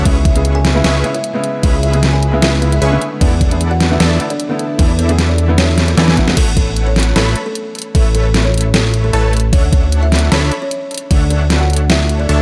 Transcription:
0.04 C#2 C#3 G#3 B3 C#4 E4 G#4 B4 E5 C#6, kick, closed hi-hat, crash
0.25 E4 E5, kick, closed hi-hat
0.35 C#3 G#3 B3 G#4, closed hi-hat
0.45 closed hi-hat
0.55 G#4 G#5
0.65 snare, closed hi-hat
0.74 C#3 G#3 B3 E4
0.84 C#2 C#4 E4 G#4 B4 E5 C#6, snare, closed hi-hat, crash
1.03 C#3 G#3 B3 E4, closed hi-hat
1.14 E4 E5, closed hi-hat
1.24 closed hi-hat
1.33 C#3 G#3 B3 E4
1.44 closed hi-hat
1.62 C#2 C#3 G#3 B3 C#4 E4 G#4 B4 E5 B5, kick, closed hi-hat, crash
1.83 E4 E5, closed hi-hat
1.92 C#3 G#3 B3 G#4, closed hi-hat
2.03 snare, closed hi-hat
2.13 G#4 G#5
2.23 closed hi-hat
2.32 C#3 G#3 B3 E4
2.42 E4 E5, snare, closed hi-hat, crash
2.61 C#3 G#3 B3 E4, closed hi-hat
2.72 E4 E5, closed hi-hat
2.82 C#2 C#4 G#4 B4 E5 C#6, closed hi-hat
2.91 D3 A3 B3 E4
3.01 E3 D4 A4, closed hi-hat
3.20 E2 D3 E3 A3 B3 D4 E4 A4 D5 F#5, kick, closed hi-hat, crash
3.41 D4 D5, kick, closed hi-hat
3.50 D3 A3 B3 G#4, closed hi-hat
3.61 closed hi-hat
3.71 F#4 F#5
3.80 snare, closed hi-hat
3.90 D3 A3 B3 E4
4.00 E2 E3 D4 E4 A4 D5 A5, snare, closed hi-hat, crash
4.19 D3 A3 B3 E4, closed hi-hat
4.30 D4 D5, closed hi-hat
4.40 closed hi-hat
4.49 D3 A3 B3 E4
4.59 closed hi-hat
4.78 E2 D3 E3 A3 B3 E4 A4 B4 D5 E5, kick, closed hi-hat, crash
4.99 B3 B4, closed hi-hat
5.08 D3 A3 B3 G#4, closed hi-hat
5.19 snare, closed hi-hat
5.29 D4 D5
5.38 closed hi-hat
5.48 D3 A3 B3 E4
5.58 C#4 C#5, snare, closed hi-hat, crash
5.78 snare, closed hi-hat
5.88 B3 B4, closed hi-hat
5.96 E2 D3 E3 A3 B3 E4 A4 D5 G#5, snare, closed hi-hat
6.08 snare
6.16 D3 A3 B3 E4, kick, closed hi-hat
6.27 D3 A3 B3 F#4, snare
6.37 A1 A3 A4 B4 C#5 F#5, kick, closed hi-hat, crash
6.57 A3 A4, kick, closed hi-hat
6.76 closed hi-hat
6.87 C#4 C#5
6.96 snare, closed hi-hat
7.00 closed hi-hat
7.03 closed hi-hat
7.16 A1 A3 A4 B4 C#5 B5, snare, closed hi-hat, crash
7.36 closed hi-hat
7.46 A3 A4
7.55 closed hi-hat
7.75 closed hi-hat
7.79 closed hi-hat
7.82 closed hi-hat
7.95 A1 A3 A4 B4 C#5 E5, kick, closed hi-hat, crash
8.15 A3 A4, closed hi-hat
8.34 snare, closed hi-hat
8.45 C#4 C#5
8.54 closed hi-hat
8.58 closed hi-hat
8.61 closed hi-hat
8.74 A3 A4, snare, closed hi-hat, crash
8.94 closed hi-hat
9.04 A3 A4
9.13 A1 A3 A4 B4 C#5 A5, closed hi-hat
9.33 closed hi-hat
9.37 closed hi-hat
9.40 closed hi-hat
9.53 D2 C#4 D4 A4 C#5 E5 F#5, kick, closed hi-hat, crash
9.72 C#4 C#5, kick, closed hi-hat
9.92 closed hi-hat
10.03 E4 E5
10.12 snare, closed hi-hat
10.15 closed hi-hat
10.19 closed hi-hat
10.32 D2 C#4 D4 A4 C#5 E5 B5, snare, closed hi-hat, crash
10.52 closed hi-hat
10.62 C#4 C#5
10.71 closed hi-hat
10.91 closed hi-hat
10.94 closed hi-hat
10.98 closed hi-hat
11.11 D2 D4 A4 C#5 D5 E5 F#5, kick, closed hi-hat, crash
11.30 D4 D5, closed hi-hat
11.50 snare, closed hi-hat
11.60 F#4 F#5
11.70 closed hi-hat
11.73 closed hi-hat
11.77 closed hi-hat
11.90 E4 E5, snare, closed hi-hat, crash
12.09 closed hi-hat
12.20 D4 D5
12.29 D2 D4 A4 C#5 E5 A5, closed hi-hat

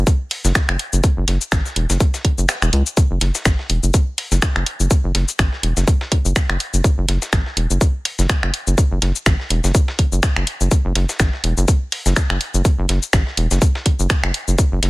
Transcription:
0.07 kick, closed hi-hat, cabasa
0.31 closed hi-hat, open hi-hat
0.45 F#1, snare, cabasa
0.55 finger snap, kick, snare, closed hi-hat, cabasa
0.69 F#1, finger snap
0.79 closed hi-hat
0.93 F#1, cabasa
1.04 kick, closed hi-hat, cabasa
1.17 F#1
1.28 F#1, snare, closed hi-hat
1.41 cabasa
1.52 A1, finger snap, kick, snare, closed hi-hat, cabasa
1.66 snare, cabasa
1.76 E1, closed hi-hat
1.90 F#1, snare, cabasa
2.00 kick, closed hi-hat, cabasa
2.14 snare, cabasa
2.25 kick, closed hi-hat
2.38 F#1, cabasa
2.49 finger snap, snare, closed hi-hat, cabasa
2.62 E1, finger snap, cabasa
2.73 C#2, closed hi-hat
2.86 cabasa
2.97 kick, closed hi-hat, cabasa
3.11 F#1
3.21 F#1, snare, closed hi-hat
3.35 snare, cabasa
3.45 A1, finger snap, kick, snare, closed hi-hat, cabasa
3.59 snare
3.70 E1, closed hi-hat
3.83 F#1, cabasa
3.94 kick, closed hi-hat, cabasa
4.18 closed hi-hat, open hi-hat
4.32 F#1, snare, cabasa
4.42 finger snap, kick, snare, closed hi-hat, cabasa
4.56 F#1, finger snap
4.66 closed hi-hat
4.80 F#1, cabasa
4.91 kick, closed hi-hat, cabasa
5.04 F#1
5.15 F#1, snare, closed hi-hat
5.28 cabasa
5.39 A1, finger snap, kick, snare, closed hi-hat, cabasa
5.53 snare
5.63 E1, closed hi-hat
5.77 F#1, snare, cabasa
5.87 kick, closed hi-hat, cabasa
6.01 snare
6.12 kick, closed hi-hat
6.25 F#1, cabasa
6.36 finger snap, kick, snare, closed hi-hat, cabasa
6.49 F#1, finger snap
6.60 closed hi-hat
6.74 F#1, cabasa
6.84 kick, closed hi-hat, cabasa
6.98 F#1
7.09 F#1, snare, closed hi-hat
7.22 snare, cabasa
7.33 A1, finger snap, kick, snare, closed hi-hat, cabasa
7.46 snare
7.57 E1, closed hi-hat
7.70 F#1, cabasa
7.81 kick, closed hi-hat, cabasa
8.05 closed hi-hat, open hi-hat
8.19 F#1, snare, cabasa
8.29 finger snap, kick, snare, closed hi-hat, cabasa
8.43 F#1, finger snap
8.54 closed hi-hat
8.67 F#1, cabasa
8.78 kick, closed hi-hat, cabasa
8.91 F#1
9.02 F#1, snare, closed hi-hat
9.16 cabasa
9.26 A1, finger snap, kick, snare, closed hi-hat, cabasa
9.40 snare
9.50 E1, closed hi-hat
9.64 F#1, snare, cabasa
9.75 kick, closed hi-hat, cabasa
9.88 snare
9.99 kick, closed hi-hat
10.12 F#1, cabasa
10.23 finger snap, kick, snare, closed hi-hat, cabasa
10.36 F#1, finger snap
10.47 closed hi-hat
10.61 F#1, cabasa
10.71 kick, closed hi-hat, cabasa
10.85 F#1
10.95 F#1, snare, closed hi-hat
11.09 snare, cabasa
11.20 A1, finger snap, kick, snare, closed hi-hat, cabasa
11.33 snare
11.44 E1, closed hi-hat
11.57 F#1, cabasa
11.68 kick, closed hi-hat, cabasa
11.92 closed hi-hat, open hi-hat
12.06 F#1, snare, cabasa
12.16 finger snap, kick, snare, closed hi-hat, cabasa
12.30 F#1, finger snap
12.41 closed hi-hat
12.54 F#1, cabasa
12.65 kick, closed hi-hat, cabasa
12.79 F#1
12.89 F#1, snare, closed hi-hat
13.03 cabasa
13.13 A1, finger snap, kick, snare, closed hi-hat, cabasa
13.27 snare
13.37 E1, closed hi-hat
13.51 F#1, snare, cabasa
13.62 kick, closed hi-hat, cabasa
13.75 snare
13.86 kick, closed hi-hat
13.99 F#1, cabasa
14.10 finger snap, kick, snare, closed hi-hat, cabasa
14.24 F#1, finger snap
14.34 closed hi-hat
14.48 F#1, cabasa
14.58 kick, closed hi-hat, cabasa
14.72 F#1
14.83 F#1, snare, closed hi-hat

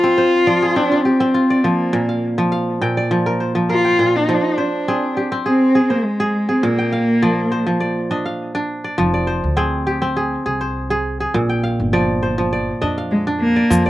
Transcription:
Already playing: F3 F4 G4 G#4 C5
0.04 C4
0.18 C5
0.47 F3 D5
0.62 G#4
0.76 C4 D4
0.92 F4
1.04 C4 G4
1.20 C4
1.34 F4
1.50 D5
1.64 F3 A#3
1.93 A#2
2.09 F5
2.38 F3
2.52 F5
2.81 A#2 G5
2.97 D5
3.11 F3
3.26 A#4
3.40 C5
3.55 F3
3.69 F4 A#4
3.85 G5
3.99 A#2
4.16 D#4
4.29 F3
4.58 D4 C5
4.88 C4 G#4
5.17 G4
5.32 C4
5.46 C4 G#4
5.75 G#4
5.90 A#3 C5
6.04 G#3
6.20 G#4
6.49 C4 G#4
6.62 A#2 A#3
6.79 G5
6.92 F5
7.22 F3 D5
7.52 C5
7.67 F3
7.80 D5
8.11 D4 D#5
8.26 F5
8.55 D4
8.84 D5
8.98 F1 F3
9.14 D5
9.27 C5
9.44 D2
9.57 C4 G#4
9.87 G4
10.02 C4
10.17 G#4
10.46 C2 G#4
10.61 C5
10.90 G#4
11.20 G#4
11.34 A#1 A#2
11.49 G5
11.63 F5
11.80 G1
11.93 F3 D5
12.23 C5
12.38 F3
12.53 D5
12.81 F2 D4 D#5
12.98 F5
13.11 G#3
13.27 D4
13.40 A#3
13.56 D5
13.70 F2 F3, shaker
13.86 D5

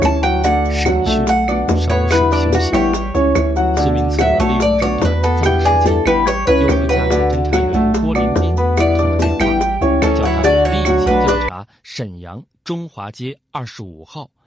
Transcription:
Already playing: C#4 C#5 C#6
0.01 D2 E3 G3 C#4 E4 A5, high bongo, low bongo, claves, maracas
0.23 F#3 F#4 F#5 G5, high bongo, maracas
0.44 D3 A3 D4 F#4 D5 F#5, high bongo, maracas
0.65 maracas
0.85 D3 F#3 A3 D4 F#4 F#5, high bongo, claves, maracas
1.05 B1 A3 D4 F#4 A4 A5, maracas
1.27 F#5, muted nylon-string guitar stroke, high bongo, maracas
1.48 D3 A3 B3 D4 F#4 D5 D6, claves, maracas
1.68 E2 D3 A3 B3 F#4, high bongo, low bongo, maracas
1.90 B3 B4 C#5 B5, maracas
2.10 B2 D3 G3 B3 E4 B4, high bongo, claves, maracas
2.31 D4 D5 D6, high bongo, maracas
2.51 D3 G3 B3 E4 F#4, high bongo, maracas
2.72 A1 D3 G3 B3 E4 G4 C#5 G5, claves, maracas
2.93 muted nylon-string guitar stroke, high bongo, maracas
3.14 C#2 G3 C#4 E4 C#5 C#6, high bongo, maracas
3.35 D2 E3 G3 C#4 E4, high bongo, low bongo, claves, maracas
3.56 F#3 F#4 F#5, high bongo, maracas
3.77 D3 A3 D4 F#4 D5, high bongo, maracas
3.98 maracas
4.19 D3 F#3 A3 D4 F#4 E5 F#5, high bongo, claves, maracas
4.39 B1 A3 D4 F#4 A4 C#5 A5, maracas
4.60 D5, muted nylon-string guitar stroke, high bongo, maracas
4.80 D3 A3 B3 D4 F#4 C#5 D5 D6, claves, maracas
5.01 E2 A3 B3 B4, high bongo, low bongo, maracas
5.23 B3 A4 B4 B5, maracas
5.43 B2 D3 G3 B3 E4 G4, high bongo, claves, maracas
5.64 D4 G#4 D5 D6, high bongo, maracas
5.85 D3 G3 B3 E4 A4, high bongo, maracas
6.05 A1 D3 G3 B3 E4 G4 B4 G5, claves, maracas
6.26 C#5, muted nylon-string guitar stroke, high bongo, maracas
6.47 C#2 G3 C#4 E4 B4 C#5 C#6, high bongo, maracas
6.68 D2 E3 G3 C#4 E4 G4, high bongo, low bongo, claves, maracas
6.89 F#3 F#4 B4 F#5, high bongo, maracas
7.09 D3 A3 D4 F#4 D5, high bongo, maracas
7.32 maracas
7.51 D3 F#3 A3 D4 F#4 F#5, high bongo, claves, maracas
7.72 B1 A3 D4 F#4 A4 A5, maracas
7.93 muted nylon-string guitar stroke, high bongo, maracas
8.14 D3 A3 B3 D4 F#4 D5 D6, claves, maracas
8.35 E2 D3 A3 B3 F#4, high bongo, low bongo, maracas
8.57 B3 B4 B5, maracas
8.77 B2 D3 G3 B3 E4 D5, high bongo, claves, maracas
8.98 D4 D5 D6, high bongo, maracas
9.19 D3 G3 B3 E4 A5, high bongo, maracas
9.39 A1 D3 G3 B3 E4 G4 G5, claves, maracas
9.61 muted nylon-string guitar stroke, high bongo, maracas
9.81 C#2 G3 C#4 E4 C#5 C#6, high bongo, maracas
10.01 D2 E3 G3 C#4 E4 A4, high bongo, low bongo, claves, maracas
10.23 F#3 E4 F#4 C#5 F#5, high bongo, maracas
10.43 D3 A3 D4 F#4 D5, cowbell, maracas
10.65 F#4 C#5, maracas
10.85 D3 F#3 A3 D4 F#4 F#5, cowbell, claves, maracas
11.06 B1 A3 D4 F#4 B4, cowbell, maracas
11.27 D4 B4 D5 D6, muted nylon-string guitar stroke, cowbell, maracas

